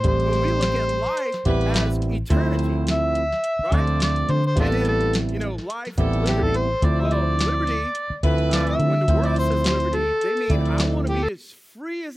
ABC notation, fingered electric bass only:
X:1
M:4/4
L:1/8
Q:"Swing 16ths" 1/4=106
K:Ddor
V:1 name="Fingered electric bass" clef=bass
A,,,4 z A,,,3 | D,,4 z D,,2 D, | A,,,4 z A,,,3 | D,,4 z D,,2 D, |
D,,4 z D,,3 |]